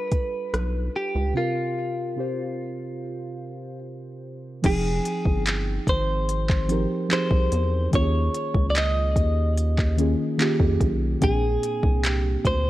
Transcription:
Already playing: synth keys G3 D4 F4 A4 B4, clean electric guitar B4
0.12 kick, closed hi-hat
0.54 analog synth bass B1, cross-stick, closed hi-hat
0.96 clean electric guitar G4
1.15 analog synth bass C#2
1.33 synth keys C3 C4 F4 G4, clean electric guitar F4
1.38 synth keys A#4
2.16 synth keys C3 C4 F4 G4
2.20 synth keys C5
4.62 analog synth bass F1, synth keys F3 C4 D#4 G5, clean electric guitar G#4, kick, closed hi-hat, crash
4.67 synth keys G#4
5.06 closed hi-hat
5.26 analog synth bass G1, kick
5.47 clap, closed hi-hat
5.87 analog synth bass G#1, clean electric guitar C5, kick, closed hi-hat
6.29 closed hi-hat
6.49 kick, clap
6.68 synth keys F3 C4 D#4 G4, closed hi-hat
6.72 synth keys A#4
7.09 synth keys F3 C4 D#4 G4, clap, closed hi-hat
7.13 synth keys G#4, clean electric guitar C5
7.31 analog synth bass C2, kick
7.52 analog synth bass E2, closed hi-hat
7.91 analog synth bass D#2, synth keys D#3 A#3 C#4 F4, kick, closed hi-hat
7.95 synth keys G4, clean electric guitar C#5
8.01 synth keys G#4
8.34 closed hi-hat
8.54 analog synth bass C#2, kick
8.70 clean electric guitar D5
8.76 clean electric guitar D#5, clap, closed hi-hat
9.16 analog synth bass D#2, kick, closed hi-hat
9.58 closed hi-hat
9.78 kick, clap
9.97 synth keys D#3 A#3 C#4 F4 G#4, closed hi-hat
10.37 synth keys D#3 A#3 C#4 F4 G4, clap, closed hi-hat
10.60 analog synth bass F2, kick
10.81 analog synth bass B1, kick, closed hi-hat
11.20 analog synth bass A#1, synth keys A#2 A#3 C4 D4 G5, clean electric guitar G#4, kick, closed hi-hat
11.24 synth keys G#4
11.63 closed hi-hat
11.83 analog synth bass C2, kick
12.04 clean electric guitar G4, clap, closed hi-hat
12.45 analog synth bass D2, clean electric guitar C5, kick, closed hi-hat

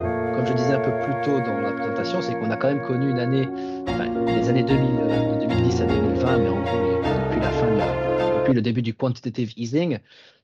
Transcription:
Already playing: french horn section F4, flute F5
0.02 grand piano A#2, bassoon A3, clarinet A#4, french horn section C#5, oboe C#5
0.52 grand piano C#5
0.99 bassoon A#3, grand piano F4
1.48 grand piano C#4
1.99 grand piano F3
2.48 french horn section F4, grand piano C#5
2.96 grand piano F4
3.43 grand piano C#4, french horn section F#4
3.86 double bass section A#1, grand piano A#2, viola section C#4, french horn section F4, violin section F5 A#5
4.15 grand piano C#4 F4 A#4
4.27 double bass section A#1, viola section C#4, violin section F5 A#5
4.42 grand piano C#4 F4 A#4
4.68 double bass section A#1, viola section C#4, grand piano C#4 F4 A#4, french horn section D#4, violin section F5 A#5
4.96 grand piano C#4 F4 A#4
5.10 double bass section A#1, viola section C#4, violin section F5 A#5
5.24 grand piano C#4 F4 A#4
5.50 double bass section A#1, grand piano F2, cello section A#3, viola section C#4, french horn section F4, violin section F5 A#5
5.69 french horn section F#4
5.78 grand piano C#4 F4 A#4
5.88 double bass section A#1, viola section C#4, french horn section G#4, violin section F5 A#5
6.04 grand piano C#4 F4 A#4
6.08 french horn section C5
6.26 double bass section A#1, viola section C#4, cello section C#4, grand piano C#4 F4 A#4, french horn section A#4, violin section F5 A#5
6.54 grand piano C#4 F4 A#4
6.65 double bass section A#1, viola section C#4, violin section F5 A#5
6.79 grand piano C#4 F4 A#4
7.03 grand piano C2, double bass section C2, viola section D#4, cello section D#4, french horn section A4, violin section F5 A5
7.30 grand piano D#4 F4 A4
7.41 double bass section C2, viola section D#4, cello section F4, violin section F5 A5
7.55 grand piano D#4 F4 A4
7.80 double bass section C2, viola section D#4, grand piano D#4 F4 A4, french horn section C5, violin section F5 A5
8.05 grand piano D#4 F4 A4
8.18 double bass section C2, viola section D#4, violin section F5 A5
8.31 grand piano D#4 F4 A4

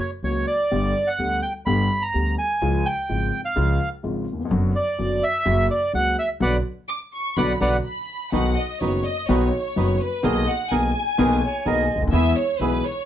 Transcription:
0.00 bandoneon C#5
0.23 upright bass C#2, grand piano C#2 C#3 F#3 A#3 F#4, bandoneon C#5
0.47 bandoneon D5
0.71 grand piano G1 G2 D3 G3 B3 G4, upright bass G1
1.07 bandoneon F#5
1.19 upright bass D2, grand piano D2 D3 G3 B3 G4
1.42 bandoneon G5
1.66 upright bass G1, grand piano G1 G2 D3 G3 B3 G4, bandoneon B5
2.02 bandoneon A#5
2.14 grand piano D2 D3 G3 B3 G4, upright bass D2
2.38 bandoneon G#5
2.61 grand piano C#2 C#3 F3 G#3 F4, upright bass C#2
2.86 bandoneon G5
3.09 upright bass G#1, grand piano G#1 G#2 C#3 F3 G#3 F4
3.45 bandoneon F5
3.56 grand piano C#2 C#3 F3 G#3 F4, upright bass C#2
4.03 grand piano G#1 G#2 C#3 F3 G#3 F4, upright bass G#1
4.33 grand piano D#2
4.39 grand piano E2
4.45 grand piano F2
4.51 upright bass F#1, grand piano F#2 D3 F#3 B3 F#4
4.76 bandoneon D5
4.99 upright bass F#1, grand piano F#2 D3 F#3 B3 F#4
5.23 bandoneon E5
5.45 upright bass F#1, grand piano F#2 C#3 F#3 A#3 F#4
5.71 bandoneon D5
5.93 grand piano C#2 C#3 F#3 A#3 F#4, upright bass C#2, bandoneon F#5
6.19 bandoneon E5
6.40 upright bass B1, grand piano B2 D3 F#3, bandoneon B4 D5 F#5
6.88 violin section D6
7.13 violin section C#6
7.37 upright bass B1, grand piano B2 D3 F#3, bandoneon B4 D5 F#5, violin section B5
7.60 upright bass B1, grand piano B2 D3 F#3, bandoneon B4 D5 F#5, violin section A#5
7.85 violin section B5
8.32 grand piano B1 B2 D#3 F#3 B3 F#4, upright bass B1, bandoneon D#4 F#4 B4, violin section F#5
8.57 violin section D#5
8.80 upright bass F#1, grand piano F#1 F#2 D#3 F#3 B3 F#4, bandoneon D#4 F#4 B4, violin section C#5
9.06 violin section D#5
9.28 grand piano B1 B2 D#3 F#3 B3 F#4, upright bass B1, bandoneon D#4 F#4 B4, violin section C#5
9.76 grand piano F#1 F#2 D#3 F#3 B3 F#4, upright bass F#1, bandoneon D#4 F#4 B4
10.00 violin section B4
10.23 grand piano B1 B2 D#3 A#3 B3 G#4, upright bass B1, bandoneon B3 G#4 A#4, violin section D#5
10.48 violin section F#5
10.70 upright bass B1, grand piano B1 B2 D#3 A#3 B3 G#4, bandoneon B3 G#4 A#4, violin section G#5
11.18 grand piano B1 B2 D#3 A#3 B3 G#4, upright bass B1, bandoneon B3 G#4 A#4, flute B4
11.43 flute C#5
11.65 grand piano B1 B2 D#3 A#3 B3 G#4, upright bass B1, bandoneon B3 G#4 A#4, flute D#5
11.95 grand piano C#2, upright bass C#2
12.01 grand piano D2, upright bass D2
12.07 grand piano D#2, upright bass D#2
12.12 grand piano E2 E3 G#3 B3 G#4, upright bass E2, bandoneon B3 E4 G#4, violin section E5
12.36 violin section C#5
12.60 upright bass B1, grand piano B1 B2 E3 G#3 B3 G#4, bandoneon B3 E4 G#4, violin section B4
12.84 violin section C#5

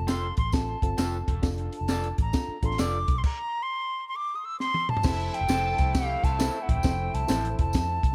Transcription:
Already playing: reed electric piano C4 F4 A4, flute A5
0.00 fingered electric bass F1
0.07 clean electric guitar C4 F4 A4, flute C6, snare, closed hi-hat, tambourine
0.37 fingered electric bass A1, flute C6, kick, closed hi-hat
0.52 reed electric piano C4 F4 A4, flute A5, kick, snare, closed hi-hat, tambourine
0.82 fingered electric bass G1, reed electric piano C4 F4 A4, kick, closed hi-hat
0.98 fingered electric bass F1, clean electric guitar C4 F4 A4, snare, closed hi-hat, tambourine
1.28 fingered electric bass E1, kick, closed hi-hat
1.43 fingered electric bass F1, reed electric piano D4 F4 A4, kick, snare, closed hi-hat, tambourine
1.58 closed hi-hat
1.73 flute A5, closed hi-hat
1.81 fingered electric bass F1
1.88 clean electric guitar F4 A4 D5, snare, closed hi-hat, tambourine
2.04 closed hi-hat
2.18 fingered electric bass A1, flute A#5, kick, closed hi-hat
2.33 reed electric piano D4 F4 A4, kick, snare, closed hi-hat, tambourine
2.48 muted fingered electric bass stroke
2.63 fingered electric bass A1, reed electric piano D4 F4 A4, flute C6, kick, closed hi-hat
2.71 snare
2.78 fingered electric bass F1, clean electric guitar F4 A4 D5, flute D6, snare, closed hi-hat, tambourine
3.08 fingered electric bass B1, kick, closed hi-hat
3.18 flute C6
3.24 flute A#5, kick, crash
3.63 flute C6
4.09 flute C6
4.16 flute D6
4.35 flute D#6
4.45 flute E6
4.60 flute C6, snare
4.74 high tom
4.89 flute A5, mid tom
4.97 floor tom
5.03 fingered electric bass F1, reed electric piano F3 E4 G4 C5, horn section A3 C4 E4, violin section E4 E5, kick, snare, crash, tambourine
5.09 reed electric piano A4
5.20 closed hi-hat
5.34 flute G5, closed hi-hat
5.41 fingered electric bass F1
5.48 fingered electric bass F1, reed electric piano F3 E4 A4 C5, clean electric guitar E4 A4 C5, violin section A4 A5, snare, closed hi-hat, tambourine
5.78 fingered electric bass C2, kick, closed hi-hat
5.94 violin section G4 G5, flute F5, kick, snare, closed hi-hat, tambourine
6.24 fingered electric bass C2, violin section F4 F5, flute A5, kick, closed hi-hat
6.39 clean electric guitar E4 A4 C5, snare, closed hi-hat, tambourine
6.62 flute F#5
6.69 fingered electric bass A1, flute G5, kick, closed hi-hat
6.77 fingered electric bass E1
6.83 fingered electric bass F1, reed electric piano F3 E4 A4 C5, kick, snare, closed hi-hat, tambourine
7.14 fingered electric bass C2, flute A5, closed hi-hat
7.28 fingered electric bass A1, reed electric piano F3 E4 A4 C5, clean electric guitar E4 A4 C5, snare, closed hi-hat, tambourine
7.45 closed hi-hat
7.59 fingered electric bass F1, flute A5, kick, closed hi-hat
7.73 fingered electric bass F2, kick, snare, closed hi-hat, tambourine
8.03 fingered electric bass C2, kick, closed hi-hat

